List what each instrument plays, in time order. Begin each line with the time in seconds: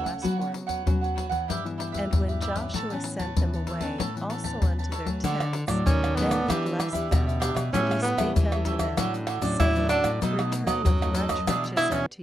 Already playing: nylon-string guitar C#3 A3 C#4 A4
0.03 cavaquinho A4 C#5 F#5, pandeiro, surdo
0.22 nylon-string guitar F#3 B3 C#4 F#4, cavaquinho F#4 B4 C#5 F#5, pandeiro, surdo
0.38 nylon-string guitar B3 C#4 F#4, cavaquinho B4 C#5 F#5, pandeiro
0.52 muted cavaquinho stroke, pandeiro
0.67 cavaquinho B4 C#5 F#5, pandeiro, surdo
0.86 nylon-string guitar F#3 B3 C#4 F#4, pandeiro, surdo
1.01 cavaquinho B4 C#5 F#5, pandeiro
1.15 cavaquinho F#4 B4 C#5 F#5, pandeiro, surdo
1.29 nylon-string guitar E3 B3 E4, cavaquinho B4 C#5 F#5, pandeiro, surdo
1.48 nylon-string guitar G2, cavaquinho E4 G4 B4 E5, pandeiro, surdo
1.65 nylon-string guitar E3 B3 E4, muted cavaquinho stroke, pandeiro
1.78 cavaquinho E4 G4 B4 E5, pandeiro
1.92 cavaquinho G4 B4 E5, pandeiro, surdo
2.10 nylon-string guitar G2 E3 B3 E4, pandeiro, surdo
2.28 cavaquinho G4 B4 E5, pandeiro
2.41 cavaquinho E4 G4 B4 E5, pandeiro
2.55 nylon-string guitar E3 B3 C#4, cavaquinho G4 B4 E5, pandeiro, surdo
2.74 nylon-string guitar A2, cavaquinho A4 B4 C#5 A5, pandeiro, surdo
2.90 nylon-string guitar E3 B3 C#4, cavaquinho B4 C#5 A5, pandeiro
3.04 muted cavaquinho stroke, pandeiro
3.19 cavaquinho B4 C#5 A5, pandeiro, surdo
3.37 nylon-string guitar E3 B3 C#4, pandeiro, surdo
3.53 cavaquinho B4 C#5 A5, pandeiro
3.67 cavaquinho A4 B4 C#5 A5, pandeiro, surdo
3.80 nylon-string guitar E3 B3 C#4, cavaquinho B4 C#5 A5, pandeiro, surdo
3.98 nylon-string guitar A2, cavaquinho A4 B4 C#5 A5, pandeiro, surdo
4.15 nylon-string guitar E3 B3 C#4, muted cavaquinho stroke, pandeiro
4.30 cavaquinho A4 B4 C#5 A5, pandeiro
4.44 cavaquinho B4 C#5 A5, pandeiro, surdo
4.62 nylon-string guitar E3 B3 C#4, pandeiro, surdo
4.79 cavaquinho B4 C#5 A5, pandeiro
4.91 cavaquinho A4 B4 C#5 A5, pandeiro
5.05 nylon-string guitar F#3 A3 C#4, cavaquinho B4 C#5 A5, pandeiro, surdo
5.24 nylon-string guitar D3, cavaquinho F#4 A4 C#5 D5, pandeiro, shaker, surdo
5.39 cavaquinho A4 C#5 D5, pandeiro, tamborim, shaker
5.53 muted cavaquinho stroke, pandeiro
5.67 nylon-string guitar A2 F#3 A3, cavaquinho A4 C#5 D5, pandeiro, tamborim, shaker, surdo
5.86 nylon-string guitar A2 D#3, tenor saxophone C#4, pandeiro, shaker, surdo
6.03 cavaquinho A4 C#5 D5, pandeiro, tamborim, shaker
6.16 nylon-string guitar F#3 A3 C#4, tenor saxophone B3, cavaquinho F#4 A4 C#5 D5, pandeiro, surdo
6.30 cavaquinho A4 C#5 D5, pandeiro, tamborim, shaker, surdo
6.48 nylon-string guitar E3 B3 D4 G4, cavaquinho D4 G4 B4 E5, pandeiro, tamborim, shaker, surdo
6.66 muted cavaquinho stroke, pandeiro, shaker
6.78 cavaquinho D4 G4 B4 E5, pandeiro, tamborim, shaker
6.92 nylon-string guitar E3 B3 D4 G4, cavaquinho G4 B4 E5, pandeiro, shaker, surdo
7.11 nylon-string guitar B2, pandeiro, tamborim, shaker, surdo
7.27 cavaquinho G4 B4 E5, pandeiro, shaker
7.40 nylon-string guitar B3 D4 G4, cavaquinho D4 G4 B4 E5, pandeiro, tamborim, shaker
7.54 nylon-string guitar B2, cavaquinho G4 B4 E5, pandeiro, tamborim, shaker, surdo
7.73 nylon-string guitar A2 G3 C#4 E4, tenor saxophone C#4, cavaquinho G4 A4 C#5 E5, pandeiro, shaker, surdo
7.89 cavaquinho A4 C#5 E5, pandeiro, tamborim, shaker
8.02 tenor saxophone B3, pandeiro
8.17 nylon-string guitar E3 G3 C#4 E4, cavaquinho A4 C#5 E5, pandeiro, tamborim, shaker, surdo
8.36 nylon-string guitar E3, pandeiro, shaker, surdo
8.52 cavaquinho A4 C#5 E5, pandeiro, tamborim, shaker
8.65 nylon-string guitar G3 C#4 E4, cavaquinho G4 A4 C#5 E5, pandeiro, surdo
8.79 cavaquinho A4 C#5 E5, pandeiro, tamborim, shaker, surdo
8.97 nylon-string guitar A2 F#3 C#4 D4, cavaquinho F#4 A4 C#5 D5, pandeiro, tamborim, shaker, surdo
9.14 muted cavaquinho stroke, pandeiro, shaker
9.27 cavaquinho F#4 A4 C#5 D5, pandeiro, tamborim
9.42 nylon-string guitar A2 F#3 C#4 D4, cavaquinho A4 C#5 D5, pandeiro, shaker, surdo
9.60 nylon-string guitar A2, tenor saxophone E4, pandeiro, tamborim, shaker, surdo
9.76 nylon-string guitar F#3 C#4 D4, cavaquinho A4 C#5 D5, pandeiro, shaker
9.89 tenor saxophone D4, cavaquinho F#4 A4 C#5 D5, pandeiro, tamborim, shaker
10.04 nylon-string guitar A2, cavaquinho A4 C#5 D5, pandeiro, tamborim, shaker, surdo
10.22 nylon-string guitar B2 F#3 A3 D#4, cavaquinho D#4 A4 B4 D#5, pandeiro, shaker, surdo
10.39 nylon-string guitar F#3 A3 D#4, cavaquinho A4 B4 D#5, pandeiro, tamborim, shaker
10.52 muted cavaquinho stroke, pandeiro, shaker
10.67 nylon-string guitar F#3, cavaquinho A4 B4 D#5, pandeiro, tamborim, shaker, surdo
10.84 nylon-string guitar F#2 F#3, pandeiro, shaker, surdo
11.01 nylon-string guitar F#3 A3 D#4, cavaquinho A4 B4 D#5, pandeiro, tamborim, shaker
11.15 nylon-string guitar F#3 A3 D#4, cavaquinho D#4 A4 B4 D#5, pandeiro, shaker
11.29 cavaquinho A4 B4 D#5, pandeiro, tamborim, shaker, surdo
11.47 nylon-string guitar B2 E3 G#3 D4, cavaquinho D4 G#4 B4 E5, pandeiro, tamborim, shaker, surdo
11.64 muted cavaquinho stroke, pandeiro, shaker
11.77 nylon-string guitar E3 G#3 D4, cavaquinho D4 G#4 B4 E5, tenor saxophone E4, pandeiro, tamborim, shaker
11.91 nylon-string guitar B2, tenor saxophone C#4, cavaquinho G#4 B4 E5, pandeiro, shaker, surdo